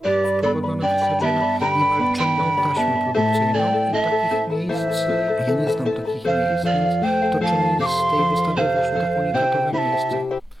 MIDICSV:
0, 0, Header, 1, 5, 480
1, 0, Start_track
1, 0, Key_signature, 0, "minor"
1, 0, Tempo, 774194
1, 26, Time_signature, 4, 2, 24, 8
1, 6449, End_track
2, 0, Start_track
2, 0, Title_t, "Quena"
2, 0, Program_c, 0, 77
2, 25, Note_on_c, 0, 74, 92
2, 250, Note_off_c, 0, 74, 0
2, 263, Note_on_c, 0, 74, 80
2, 318, Note_off_c, 0, 74, 0
2, 513, Note_on_c, 0, 79, 88
2, 751, Note_on_c, 0, 83, 82
2, 760, Note_off_c, 0, 79, 0
2, 777, Note_on_c, 0, 81, 89
2, 783, Note_off_c, 0, 83, 0
2, 991, Note_off_c, 0, 81, 0
2, 996, Note_on_c, 0, 83, 111
2, 1330, Note_off_c, 0, 83, 0
2, 1364, Note_on_c, 0, 84, 98
2, 1389, Note_on_c, 0, 83, 107
2, 1395, Note_off_c, 0, 84, 0
2, 1720, Note_on_c, 0, 81, 90
2, 1729, Note_off_c, 0, 83, 0
2, 1956, Note_off_c, 0, 81, 0
2, 1960, Note_on_c, 0, 81, 93
2, 2200, Note_on_c, 0, 80, 87
2, 2209, Note_off_c, 0, 81, 0
2, 2227, Note_on_c, 0, 79, 94
2, 2233, Note_off_c, 0, 80, 0
2, 2440, Note_on_c, 0, 81, 91
2, 2450, Note_off_c, 0, 79, 0
2, 2751, Note_off_c, 0, 81, 0
2, 2935, Note_on_c, 0, 77, 82
2, 2966, Note_on_c, 0, 76, 89
2, 2972, Note_off_c, 0, 77, 0
2, 3620, Note_off_c, 0, 76, 0
2, 3890, Note_on_c, 0, 77, 94
2, 4105, Note_off_c, 0, 77, 0
2, 4124, Note_on_c, 0, 77, 80
2, 4361, Note_on_c, 0, 79, 93
2, 4370, Note_off_c, 0, 77, 0
2, 4596, Note_off_c, 0, 79, 0
2, 4604, Note_on_c, 0, 81, 96
2, 4821, Note_off_c, 0, 81, 0
2, 4844, Note_on_c, 0, 86, 107
2, 4872, Note_on_c, 0, 84, 116
2, 4878, Note_off_c, 0, 86, 0
2, 5317, Note_on_c, 0, 77, 90
2, 5327, Note_off_c, 0, 84, 0
2, 5797, Note_on_c, 0, 79, 92
2, 5806, Note_off_c, 0, 77, 0
2, 6031, Note_off_c, 0, 79, 0
2, 6038, Note_on_c, 0, 83, 83
2, 6063, Note_on_c, 0, 81, 90
2, 6069, Note_off_c, 0, 83, 0
2, 6323, Note_off_c, 0, 81, 0
2, 6449, End_track
3, 0, Start_track
3, 0, Title_t, "Pan flute"
3, 0, Program_c, 1, 75
3, 28, Note_on_c, 1, 67, 79
3, 251, Note_off_c, 1, 67, 0
3, 266, Note_on_c, 1, 69, 69
3, 320, Note_off_c, 1, 69, 0
3, 507, Note_on_c, 1, 74, 84
3, 754, Note_on_c, 1, 76, 83
3, 764, Note_off_c, 1, 74, 0
3, 984, Note_off_c, 1, 76, 0
3, 988, Note_on_c, 1, 79, 92
3, 1325, Note_off_c, 1, 79, 0
3, 1351, Note_on_c, 1, 79, 88
3, 1713, Note_on_c, 1, 76, 79
3, 1722, Note_off_c, 1, 79, 0
3, 1944, Note_off_c, 1, 76, 0
3, 1948, Note_on_c, 1, 76, 89
3, 2193, Note_on_c, 1, 74, 79
3, 2202, Note_off_c, 1, 76, 0
3, 2441, Note_on_c, 1, 76, 86
3, 2450, Note_off_c, 1, 74, 0
3, 2751, Note_off_c, 1, 76, 0
3, 2922, Note_on_c, 1, 72, 71
3, 3613, Note_off_c, 1, 72, 0
3, 3881, Note_on_c, 1, 72, 74
3, 4100, Note_off_c, 1, 72, 0
3, 4126, Note_on_c, 1, 74, 72
3, 4361, Note_on_c, 1, 72, 84
3, 4371, Note_off_c, 1, 74, 0
3, 4597, Note_off_c, 1, 72, 0
3, 4602, Note_on_c, 1, 77, 74
3, 4820, Note_off_c, 1, 77, 0
3, 4829, Note_on_c, 1, 77, 88
3, 5308, Note_on_c, 1, 72, 75
3, 5318, Note_off_c, 1, 77, 0
3, 5787, Note_off_c, 1, 72, 0
3, 5787, Note_on_c, 1, 72, 83
3, 6026, Note_off_c, 1, 72, 0
3, 6029, Note_on_c, 1, 76, 78
3, 6318, Note_off_c, 1, 76, 0
3, 6449, End_track
4, 0, Start_track
4, 0, Title_t, "Charango"
4, 0, Program_c, 2, 24
4, 28, Note_on_c, 2, 67, 73
4, 30, Note_on_c, 2, 79, 69
4, 33, Note_on_c, 2, 71, 76
4, 33, Note_on_c, 2, 74, 75
4, 34, Note_on_c, 2, 83, 84
4, 143, Note_off_c, 2, 83, 0
4, 145, Note_off_c, 2, 74, 0
4, 148, Note_off_c, 2, 67, 0
4, 148, Note_off_c, 2, 79, 0
4, 150, Note_off_c, 2, 71, 0
4, 150, Note_on_c, 2, 83, 46
4, 152, Note_on_c, 2, 74, 46
4, 157, Note_on_c, 2, 71, 37
4, 269, Note_off_c, 2, 83, 0
4, 270, Note_off_c, 2, 74, 0
4, 271, Note_off_c, 2, 71, 0
4, 275, Note_on_c, 2, 79, 54
4, 278, Note_on_c, 2, 71, 58
4, 281, Note_on_c, 2, 74, 65
4, 285, Note_on_c, 2, 83, 61
4, 387, Note_off_c, 2, 74, 0
4, 387, Note_off_c, 2, 83, 0
4, 392, Note_off_c, 2, 79, 0
4, 393, Note_off_c, 2, 71, 0
4, 395, Note_on_c, 2, 74, 45
4, 395, Note_on_c, 2, 83, 56
4, 400, Note_on_c, 2, 71, 47
4, 508, Note_off_c, 2, 71, 0
4, 510, Note_off_c, 2, 74, 0
4, 512, Note_off_c, 2, 83, 0
4, 515, Note_on_c, 2, 71, 52
4, 515, Note_on_c, 2, 79, 56
4, 517, Note_on_c, 2, 74, 63
4, 523, Note_on_c, 2, 83, 61
4, 622, Note_off_c, 2, 83, 0
4, 624, Note_off_c, 2, 74, 0
4, 626, Note_off_c, 2, 71, 0
4, 626, Note_off_c, 2, 79, 0
4, 630, Note_on_c, 2, 83, 70
4, 631, Note_on_c, 2, 74, 64
4, 633, Note_on_c, 2, 79, 61
4, 634, Note_on_c, 2, 71, 62
4, 636, Note_on_c, 2, 67, 57
4, 745, Note_off_c, 2, 67, 0
4, 745, Note_off_c, 2, 71, 0
4, 745, Note_off_c, 2, 79, 0
4, 748, Note_off_c, 2, 83, 0
4, 751, Note_off_c, 2, 74, 0
4, 752, Note_on_c, 2, 79, 72
4, 753, Note_on_c, 2, 67, 72
4, 753, Note_on_c, 2, 71, 86
4, 756, Note_on_c, 2, 83, 87
4, 757, Note_on_c, 2, 74, 80
4, 868, Note_off_c, 2, 83, 0
4, 871, Note_off_c, 2, 67, 0
4, 871, Note_off_c, 2, 71, 0
4, 871, Note_off_c, 2, 79, 0
4, 874, Note_off_c, 2, 74, 0
4, 876, Note_on_c, 2, 83, 55
4, 882, Note_on_c, 2, 74, 56
4, 887, Note_on_c, 2, 71, 41
4, 993, Note_off_c, 2, 83, 0
4, 994, Note_off_c, 2, 71, 0
4, 994, Note_off_c, 2, 74, 0
4, 1000, Note_on_c, 2, 67, 75
4, 1001, Note_on_c, 2, 74, 76
4, 1002, Note_on_c, 2, 71, 75
4, 1002, Note_on_c, 2, 79, 74
4, 1003, Note_on_c, 2, 83, 83
4, 1113, Note_off_c, 2, 83, 0
4, 1115, Note_off_c, 2, 67, 0
4, 1116, Note_off_c, 2, 71, 0
4, 1116, Note_off_c, 2, 74, 0
4, 1116, Note_off_c, 2, 79, 0
4, 1121, Note_on_c, 2, 83, 51
4, 1125, Note_on_c, 2, 74, 50
4, 1129, Note_on_c, 2, 71, 44
4, 1234, Note_off_c, 2, 71, 0
4, 1236, Note_off_c, 2, 83, 0
4, 1238, Note_off_c, 2, 74, 0
4, 1241, Note_on_c, 2, 79, 53
4, 1242, Note_on_c, 2, 71, 58
4, 1246, Note_on_c, 2, 74, 63
4, 1249, Note_on_c, 2, 83, 65
4, 1350, Note_off_c, 2, 83, 0
4, 1355, Note_off_c, 2, 74, 0
4, 1356, Note_off_c, 2, 79, 0
4, 1357, Note_off_c, 2, 71, 0
4, 1358, Note_on_c, 2, 83, 53
4, 1362, Note_on_c, 2, 74, 49
4, 1368, Note_on_c, 2, 71, 42
4, 1473, Note_off_c, 2, 71, 0
4, 1474, Note_off_c, 2, 74, 0
4, 1474, Note_on_c, 2, 79, 53
4, 1475, Note_off_c, 2, 83, 0
4, 1481, Note_on_c, 2, 71, 55
4, 1482, Note_on_c, 2, 74, 58
4, 1485, Note_on_c, 2, 83, 57
4, 1588, Note_off_c, 2, 71, 0
4, 1589, Note_off_c, 2, 83, 0
4, 1591, Note_off_c, 2, 74, 0
4, 1592, Note_off_c, 2, 79, 0
4, 1596, Note_on_c, 2, 71, 62
4, 1596, Note_on_c, 2, 83, 67
4, 1599, Note_on_c, 2, 67, 56
4, 1599, Note_on_c, 2, 74, 66
4, 1599, Note_on_c, 2, 79, 58
4, 1704, Note_off_c, 2, 67, 0
4, 1705, Note_off_c, 2, 71, 0
4, 1706, Note_off_c, 2, 79, 0
4, 1708, Note_off_c, 2, 74, 0
4, 1709, Note_off_c, 2, 83, 0
4, 1711, Note_on_c, 2, 67, 81
4, 1712, Note_on_c, 2, 71, 71
4, 1713, Note_on_c, 2, 79, 82
4, 1715, Note_on_c, 2, 74, 82
4, 1716, Note_on_c, 2, 83, 81
4, 1825, Note_off_c, 2, 83, 0
4, 1826, Note_off_c, 2, 74, 0
4, 1831, Note_off_c, 2, 71, 0
4, 1832, Note_off_c, 2, 67, 0
4, 1833, Note_off_c, 2, 79, 0
4, 1833, Note_on_c, 2, 83, 47
4, 1834, Note_on_c, 2, 74, 47
4, 1838, Note_on_c, 2, 71, 38
4, 1948, Note_off_c, 2, 71, 0
4, 1948, Note_off_c, 2, 74, 0
4, 1949, Note_on_c, 2, 76, 71
4, 1950, Note_on_c, 2, 72, 77
4, 1951, Note_off_c, 2, 83, 0
4, 1951, Note_on_c, 2, 64, 75
4, 1951, Note_on_c, 2, 69, 75
4, 1953, Note_on_c, 2, 81, 84
4, 2059, Note_off_c, 2, 81, 0
4, 2061, Note_off_c, 2, 69, 0
4, 2066, Note_off_c, 2, 64, 0
4, 2067, Note_on_c, 2, 81, 46
4, 2068, Note_on_c, 2, 69, 43
4, 2071, Note_off_c, 2, 72, 0
4, 2071, Note_off_c, 2, 76, 0
4, 2073, Note_on_c, 2, 64, 38
4, 2183, Note_off_c, 2, 64, 0
4, 2186, Note_off_c, 2, 69, 0
4, 2188, Note_on_c, 2, 76, 54
4, 2190, Note_off_c, 2, 81, 0
4, 2190, Note_on_c, 2, 64, 61
4, 2193, Note_on_c, 2, 69, 56
4, 2199, Note_on_c, 2, 81, 58
4, 2303, Note_off_c, 2, 81, 0
4, 2310, Note_off_c, 2, 69, 0
4, 2310, Note_on_c, 2, 81, 57
4, 2311, Note_off_c, 2, 76, 0
4, 2312, Note_off_c, 2, 64, 0
4, 2317, Note_on_c, 2, 69, 47
4, 2320, Note_on_c, 2, 64, 43
4, 2428, Note_off_c, 2, 64, 0
4, 2431, Note_off_c, 2, 69, 0
4, 2432, Note_off_c, 2, 81, 0
4, 2435, Note_on_c, 2, 64, 61
4, 2435, Note_on_c, 2, 76, 59
4, 2438, Note_on_c, 2, 69, 67
4, 2442, Note_on_c, 2, 81, 64
4, 2541, Note_off_c, 2, 81, 0
4, 2543, Note_off_c, 2, 64, 0
4, 2545, Note_off_c, 2, 69, 0
4, 2545, Note_off_c, 2, 76, 0
4, 2548, Note_on_c, 2, 81, 63
4, 2551, Note_on_c, 2, 64, 60
4, 2552, Note_on_c, 2, 69, 57
4, 2552, Note_on_c, 2, 76, 58
4, 2555, Note_on_c, 2, 72, 54
4, 2663, Note_off_c, 2, 72, 0
4, 2663, Note_off_c, 2, 76, 0
4, 2665, Note_off_c, 2, 64, 0
4, 2666, Note_off_c, 2, 69, 0
4, 2668, Note_off_c, 2, 81, 0
4, 2670, Note_on_c, 2, 76, 80
4, 2671, Note_on_c, 2, 72, 73
4, 2672, Note_on_c, 2, 64, 80
4, 2674, Note_on_c, 2, 69, 80
4, 2675, Note_on_c, 2, 81, 89
4, 2783, Note_off_c, 2, 81, 0
4, 2789, Note_off_c, 2, 69, 0
4, 2790, Note_on_c, 2, 81, 51
4, 2792, Note_off_c, 2, 72, 0
4, 2792, Note_off_c, 2, 76, 0
4, 2793, Note_off_c, 2, 64, 0
4, 2796, Note_on_c, 2, 69, 56
4, 2800, Note_on_c, 2, 64, 48
4, 2902, Note_off_c, 2, 64, 0
4, 2905, Note_off_c, 2, 69, 0
4, 2908, Note_on_c, 2, 76, 83
4, 2909, Note_on_c, 2, 64, 76
4, 2910, Note_off_c, 2, 81, 0
4, 2910, Note_on_c, 2, 72, 76
4, 2912, Note_on_c, 2, 69, 76
4, 2917, Note_on_c, 2, 81, 73
4, 3017, Note_off_c, 2, 81, 0
4, 3025, Note_on_c, 2, 81, 46
4, 3027, Note_off_c, 2, 64, 0
4, 3027, Note_off_c, 2, 69, 0
4, 3031, Note_off_c, 2, 76, 0
4, 3032, Note_off_c, 2, 72, 0
4, 3034, Note_on_c, 2, 64, 39
4, 3035, Note_on_c, 2, 69, 43
4, 3149, Note_off_c, 2, 64, 0
4, 3149, Note_off_c, 2, 69, 0
4, 3149, Note_off_c, 2, 81, 0
4, 3153, Note_on_c, 2, 76, 54
4, 3156, Note_on_c, 2, 69, 69
4, 3157, Note_on_c, 2, 64, 55
4, 3160, Note_on_c, 2, 81, 61
4, 3269, Note_off_c, 2, 81, 0
4, 3273, Note_off_c, 2, 76, 0
4, 3274, Note_off_c, 2, 69, 0
4, 3276, Note_off_c, 2, 64, 0
4, 3277, Note_on_c, 2, 81, 47
4, 3281, Note_on_c, 2, 69, 44
4, 3286, Note_on_c, 2, 64, 41
4, 3389, Note_off_c, 2, 64, 0
4, 3392, Note_off_c, 2, 81, 0
4, 3392, Note_on_c, 2, 76, 55
4, 3393, Note_off_c, 2, 69, 0
4, 3396, Note_on_c, 2, 64, 61
4, 3400, Note_on_c, 2, 81, 64
4, 3401, Note_on_c, 2, 69, 59
4, 3509, Note_off_c, 2, 81, 0
4, 3512, Note_off_c, 2, 69, 0
4, 3513, Note_off_c, 2, 76, 0
4, 3515, Note_off_c, 2, 64, 0
4, 3516, Note_on_c, 2, 81, 81
4, 3520, Note_on_c, 2, 69, 76
4, 3521, Note_on_c, 2, 76, 65
4, 3523, Note_on_c, 2, 64, 68
4, 3523, Note_on_c, 2, 72, 65
4, 3622, Note_off_c, 2, 72, 0
4, 3624, Note_off_c, 2, 64, 0
4, 3624, Note_off_c, 2, 76, 0
4, 3627, Note_off_c, 2, 69, 0
4, 3628, Note_off_c, 2, 81, 0
4, 3629, Note_on_c, 2, 72, 86
4, 3631, Note_on_c, 2, 76, 84
4, 3632, Note_on_c, 2, 64, 86
4, 3635, Note_on_c, 2, 69, 90
4, 3635, Note_on_c, 2, 81, 96
4, 3746, Note_off_c, 2, 81, 0
4, 3751, Note_off_c, 2, 72, 0
4, 3752, Note_off_c, 2, 76, 0
4, 3753, Note_off_c, 2, 64, 0
4, 3754, Note_off_c, 2, 69, 0
4, 3754, Note_on_c, 2, 81, 54
4, 3761, Note_on_c, 2, 69, 41
4, 3764, Note_on_c, 2, 64, 44
4, 3862, Note_off_c, 2, 69, 0
4, 3867, Note_off_c, 2, 64, 0
4, 3870, Note_on_c, 2, 69, 78
4, 3874, Note_off_c, 2, 81, 0
4, 3875, Note_on_c, 2, 72, 82
4, 3878, Note_on_c, 2, 77, 73
4, 3986, Note_off_c, 2, 77, 0
4, 3991, Note_off_c, 2, 69, 0
4, 3994, Note_off_c, 2, 72, 0
4, 3994, Note_on_c, 2, 77, 50
4, 4003, Note_on_c, 2, 72, 39
4, 4113, Note_off_c, 2, 77, 0
4, 4114, Note_off_c, 2, 72, 0
4, 4115, Note_on_c, 2, 69, 54
4, 4121, Note_on_c, 2, 72, 63
4, 4124, Note_on_c, 2, 77, 59
4, 4228, Note_off_c, 2, 77, 0
4, 4233, Note_off_c, 2, 72, 0
4, 4234, Note_off_c, 2, 69, 0
4, 4236, Note_on_c, 2, 77, 58
4, 4240, Note_on_c, 2, 72, 46
4, 4347, Note_off_c, 2, 72, 0
4, 4350, Note_on_c, 2, 69, 58
4, 4351, Note_off_c, 2, 77, 0
4, 4355, Note_on_c, 2, 72, 60
4, 4358, Note_on_c, 2, 77, 62
4, 4466, Note_off_c, 2, 72, 0
4, 4466, Note_off_c, 2, 77, 0
4, 4471, Note_off_c, 2, 69, 0
4, 4473, Note_on_c, 2, 72, 59
4, 4474, Note_on_c, 2, 77, 67
4, 4481, Note_on_c, 2, 69, 62
4, 4584, Note_off_c, 2, 69, 0
4, 4588, Note_off_c, 2, 72, 0
4, 4591, Note_off_c, 2, 77, 0
4, 4592, Note_on_c, 2, 69, 79
4, 4595, Note_on_c, 2, 72, 85
4, 4598, Note_on_c, 2, 77, 82
4, 4704, Note_off_c, 2, 77, 0
4, 4712, Note_off_c, 2, 69, 0
4, 4712, Note_off_c, 2, 72, 0
4, 4712, Note_on_c, 2, 77, 58
4, 4719, Note_on_c, 2, 72, 51
4, 4829, Note_off_c, 2, 72, 0
4, 4832, Note_off_c, 2, 77, 0
4, 4832, Note_on_c, 2, 69, 71
4, 4836, Note_on_c, 2, 72, 78
4, 4840, Note_on_c, 2, 77, 89
4, 4947, Note_off_c, 2, 77, 0
4, 4951, Note_off_c, 2, 69, 0
4, 4954, Note_off_c, 2, 72, 0
4, 4955, Note_on_c, 2, 77, 48
4, 4961, Note_on_c, 2, 72, 40
4, 5069, Note_off_c, 2, 72, 0
4, 5072, Note_on_c, 2, 69, 55
4, 5073, Note_off_c, 2, 77, 0
4, 5076, Note_on_c, 2, 72, 64
4, 5081, Note_on_c, 2, 77, 64
4, 5183, Note_off_c, 2, 77, 0
4, 5190, Note_on_c, 2, 77, 49
4, 5191, Note_off_c, 2, 69, 0
4, 5191, Note_off_c, 2, 72, 0
4, 5199, Note_on_c, 2, 72, 46
4, 5308, Note_off_c, 2, 72, 0
4, 5310, Note_off_c, 2, 77, 0
4, 5311, Note_on_c, 2, 69, 58
4, 5315, Note_on_c, 2, 72, 60
4, 5319, Note_on_c, 2, 77, 55
4, 5423, Note_off_c, 2, 77, 0
4, 5424, Note_off_c, 2, 72, 0
4, 5430, Note_off_c, 2, 69, 0
4, 5430, Note_on_c, 2, 77, 64
4, 5431, Note_on_c, 2, 72, 65
4, 5438, Note_on_c, 2, 69, 58
4, 5542, Note_off_c, 2, 69, 0
4, 5546, Note_off_c, 2, 72, 0
4, 5549, Note_off_c, 2, 77, 0
4, 5550, Note_on_c, 2, 69, 75
4, 5554, Note_on_c, 2, 72, 76
4, 5558, Note_on_c, 2, 77, 80
4, 5665, Note_off_c, 2, 77, 0
4, 5669, Note_off_c, 2, 69, 0
4, 5671, Note_off_c, 2, 72, 0
4, 5672, Note_on_c, 2, 77, 49
4, 5683, Note_on_c, 2, 72, 43
4, 5788, Note_off_c, 2, 72, 0
4, 5790, Note_off_c, 2, 77, 0
4, 5791, Note_on_c, 2, 67, 71
4, 5794, Note_on_c, 2, 76, 72
4, 5795, Note_on_c, 2, 72, 80
4, 5797, Note_on_c, 2, 79, 90
4, 5799, Note_on_c, 2, 64, 74
4, 5905, Note_off_c, 2, 79, 0
4, 5909, Note_off_c, 2, 67, 0
4, 5910, Note_off_c, 2, 76, 0
4, 5911, Note_off_c, 2, 72, 0
4, 5913, Note_off_c, 2, 64, 0
4, 5913, Note_on_c, 2, 79, 42
4, 5918, Note_on_c, 2, 72, 42
4, 5922, Note_on_c, 2, 64, 41
4, 6028, Note_off_c, 2, 64, 0
4, 6029, Note_off_c, 2, 79, 0
4, 6030, Note_off_c, 2, 72, 0
4, 6030, Note_on_c, 2, 76, 57
4, 6035, Note_on_c, 2, 64, 62
4, 6038, Note_on_c, 2, 72, 55
4, 6042, Note_on_c, 2, 79, 60
4, 6144, Note_off_c, 2, 79, 0
4, 6148, Note_off_c, 2, 76, 0
4, 6149, Note_off_c, 2, 72, 0
4, 6150, Note_off_c, 2, 64, 0
4, 6151, Note_on_c, 2, 79, 55
4, 6156, Note_on_c, 2, 72, 51
4, 6163, Note_on_c, 2, 64, 47
4, 6268, Note_off_c, 2, 79, 0
4, 6269, Note_off_c, 2, 64, 0
4, 6271, Note_off_c, 2, 72, 0
4, 6275, Note_on_c, 2, 76, 55
4, 6276, Note_on_c, 2, 64, 60
4, 6279, Note_on_c, 2, 72, 62
4, 6285, Note_on_c, 2, 79, 61
4, 6384, Note_off_c, 2, 79, 0
4, 6385, Note_off_c, 2, 64, 0
4, 6386, Note_off_c, 2, 72, 0
4, 6387, Note_off_c, 2, 76, 0
4, 6391, Note_on_c, 2, 79, 69
4, 6392, Note_on_c, 2, 64, 61
4, 6393, Note_on_c, 2, 72, 67
4, 6395, Note_on_c, 2, 76, 52
4, 6396, Note_on_c, 2, 67, 50
4, 6449, Note_off_c, 2, 64, 0
4, 6449, Note_off_c, 2, 67, 0
4, 6449, Note_off_c, 2, 72, 0
4, 6449, Note_off_c, 2, 76, 0
4, 6449, Note_off_c, 2, 79, 0
4, 6449, End_track
5, 0, Start_track
5, 0, Title_t, "Nylon-string guitar"
5, 0, Program_c, 3, 24
5, 32, Note_on_c, 3, 43, 64
5, 271, Note_on_c, 3, 59, 57
5, 503, Note_off_c, 3, 59, 0
5, 511, Note_on_c, 3, 62, 56
5, 744, Note_off_c, 3, 62, 0
5, 757, Note_on_c, 3, 59, 49
5, 987, Note_off_c, 3, 59, 0
5, 998, Note_on_c, 3, 50, 55
5, 1228, Note_off_c, 3, 50, 0
5, 1234, Note_on_c, 3, 59, 48
5, 1466, Note_off_c, 3, 59, 0
5, 1477, Note_on_c, 3, 50, 52
5, 1708, Note_off_c, 3, 50, 0
5, 1721, Note_on_c, 3, 59, 54
5, 1931, Note_off_c, 3, 43, 0
5, 1950, Note_off_c, 3, 59, 0
5, 1960, Note_on_c, 3, 45, 64
5, 2195, Note_on_c, 3, 60, 56
5, 2428, Note_off_c, 3, 60, 0
5, 2434, Note_on_c, 3, 64, 54
5, 2667, Note_off_c, 3, 64, 0
5, 2676, Note_on_c, 3, 60, 52
5, 2908, Note_off_c, 3, 60, 0
5, 2916, Note_on_c, 3, 52, 51
5, 3148, Note_off_c, 3, 52, 0
5, 3153, Note_on_c, 3, 60, 53
5, 3386, Note_off_c, 3, 60, 0
5, 3394, Note_on_c, 3, 52, 52
5, 3627, Note_off_c, 3, 52, 0
5, 3635, Note_on_c, 3, 60, 53
5, 3853, Note_off_c, 3, 45, 0
5, 3867, Note_off_c, 3, 60, 0
5, 3873, Note_on_c, 3, 41, 68
5, 4111, Note_on_c, 3, 53, 56
5, 4344, Note_off_c, 3, 53, 0
5, 4348, Note_on_c, 3, 57, 57
5, 4583, Note_off_c, 3, 57, 0
5, 4591, Note_on_c, 3, 53, 56
5, 4824, Note_off_c, 3, 53, 0
5, 4829, Note_on_c, 3, 48, 53
5, 5062, Note_off_c, 3, 48, 0
5, 5073, Note_on_c, 3, 53, 52
5, 5304, Note_off_c, 3, 53, 0
5, 5310, Note_on_c, 3, 48, 52
5, 5542, Note_off_c, 3, 48, 0
5, 5550, Note_on_c, 3, 53, 49
5, 5763, Note_off_c, 3, 41, 0
5, 5781, Note_off_c, 3, 53, 0
5, 5788, Note_on_c, 3, 48, 71
5, 6029, Note_on_c, 3, 64, 55
5, 6259, Note_off_c, 3, 64, 0
5, 6268, Note_on_c, 3, 67, 58
5, 6449, Note_off_c, 3, 48, 0
5, 6449, Note_off_c, 3, 67, 0
5, 6449, End_track
0, 0, End_of_file